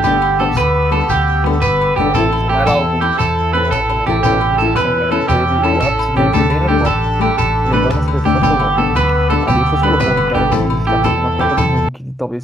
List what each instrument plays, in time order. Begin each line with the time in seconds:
0.03 fingered electric bass G1, nylon-string guitar G3 B3 D4, accordion B3 G4 A4, clean electric guitar G4, cajon bass, low agogo, shekere
0.08 nylon-string guitar A4
0.22 low agogo
0.39 nylon-string guitar G3 B3 D4 A4, clean electric guitar A4
0.56 fingered electric bass D2, clean electric guitar B4, cajon slap, low agogo, shekere
0.91 nylon-string guitar G3 B3 D4 A4, clean electric guitar A4, low agogo
1.00 shekere
1.09 fingered electric bass D2, clean electric guitar G4, cajon bass, low agogo, shekere
1.28 cajon slap, shekere
1.44 nylon-string guitar G3 B3 D4 A4, muted clean electric guitar stroke, low agogo
1.53 shekere
1.62 fingered electric bass G1, clean electric guitar B4, cajon slap, shekere
1.81 low agogo
1.96 fingered electric bass G1, nylon-string guitar G3 B3 D4, clean electric guitar G4, cajon bass
2.00 nylon-string guitar A4
2.14 fingered electric bass A1, accordion C4 E4 A4, nylon-string guitar C4 E4 A4, clean electric guitar A4, cajon bass, low agogo, shekere
2.32 cajon slap, low agogo
2.49 nylon-string guitar C4 E4 A4, clean electric guitar G4, cajon slap
2.66 fingered electric bass E2, clean electric guitar A4, cajon slap, low agogo, shekere
3.01 nylon-string guitar C4 E4, clean electric guitar G4, low agogo
3.12 shekere
3.19 fingered electric bass E2, clean electric guitar A4, cajon bass, low agogo, shekere
3.38 cajon slap, shekere
3.53 nylon-string guitar C4 A4, clean electric guitar B4, muted nylon-string guitar stroke, low agogo
3.64 shekere
3.71 fingered electric bass A1, clean electric guitar A4, cajon slap, shekere
3.90 cajon slap, low agogo
4.07 fingered electric bass A1, nylon-string guitar C4 E4 A4, clean electric guitar G4, cajon bass
4.23 fingered electric bass A1, nylon-string guitar C#4 E4 A4, accordion C#4, clean electric guitar G4, cajon bass, low agogo, shekere
4.41 low agogo
4.58 nylon-string guitar C#4 E4, clean electric guitar A4
4.63 nylon-string guitar A4
4.75 fingered electric bass E2, clean electric guitar B4, cajon slap, low agogo, shekere
4.95 cajon slap
5.11 nylon-string guitar C#4 E4 A4, clean electric guitar A4, low agogo
5.21 shekere
5.28 fingered electric bass E2, clean electric guitar G4, cajon bass, low agogo, shekere
5.47 shekere
5.63 nylon-string guitar C#4 E4 A4, clean electric guitar A4, low agogo
5.74 shekere
5.80 fingered electric bass A1, clean electric guitar A4, cajon slap, shekere
5.99 low agogo
6.16 fingered electric bass A1, nylon-string guitar C#4 E4 A4, clean electric guitar G4, cajon bass
6.32 fingered electric bass D2, nylon-string guitar G3 A3 D4 A4, accordion D4 G4, clean electric guitar A4, cajon bass, low agogo, shekere
6.50 low agogo
6.68 nylon-string guitar G3 A3 D4 A4, clean electric guitar G4
6.78 shekere
6.85 fingered electric bass A1, clean electric guitar A4, cajon slap, low agogo, shekere
7.03 shekere
7.12 shekere
7.19 nylon-string guitar G3 A3 D4 A4, clean electric guitar G4, low agogo, shekere
7.38 fingered electric bass A1, clean electric guitar A4, cajon bass, low agogo, shekere
7.65 shekere
7.71 nylon-string guitar G3 A3 D4 A4, clean electric guitar B4, low agogo, shekere
7.82 shekere
7.90 fingered electric bass D2, muted clean electric guitar stroke, cajon slap, shekere
8.08 low agogo
8.17 shekere
8.25 fingered electric bass D2, nylon-string guitar A3 D4 A4, clean electric guitar G4, cajon bass, shekere
8.35 shekere
8.41 fingered electric bass G1, nylon-string guitar G3 B3 D4 A4, accordion B3 G4, clean electric guitar G4, cajon bass, high conga, low conga, low agogo, shekere
8.60 cajon slap, low agogo
8.76 nylon-string guitar G3 B3 D4 A4, clean electric guitar A4, cajon slap, low conga
8.87 high conga
8.95 fingered electric bass D2, clean electric guitar B4, cajon slap, low conga, low agogo, shekere
9.14 cajon slap
9.30 nylon-string guitar G3 B3 D4 A4, clean electric guitar A4, high conga, low conga, low agogo
9.39 low conga, shekere
9.48 fingered electric bass D2, clean electric guitar G4, cajon bass, low conga, low agogo, shekere
9.57 low conga
9.66 cajon slap, shekere
9.74 high conga
9.82 nylon-string guitar G3 D4 A4, clean electric guitar B4, muted nylon-string guitar stroke, low agogo
9.92 shekere
9.99 fingered electric bass G1, clean electric guitar B4, cajon slap, low conga, shekere
10.16 high conga, low agogo
10.26 low conga
10.34 fingered electric bass G1, nylon-string guitar G3 B3 D4 A4, clean electric guitar G4, cajon bass
10.52 fingered electric bass A1, nylon-string guitar E3 C4 E4 A4, accordion C4 E4, muted clean electric guitar stroke, cajon bass, high conga, low conga, low agogo, shekere
10.61 low conga
10.70 low agogo
10.87 nylon-string guitar E3 E4 A4, clean electric guitar G4, cajon slap, low conga
10.95 high conga
11.04 fingered electric bass E2, clean electric guitar A4, cajon slap, low conga, low agogo, shekere
11.38 nylon-string guitar E3 C4 E4 A4, clean electric guitar G4, high conga, low conga, low agogo
11.48 low conga, shekere
11.57 fingered electric bass E2, clean electric guitar A4, cajon bass, low conga, low agogo, shekere
11.76 cajon slap, shekere
11.83 high conga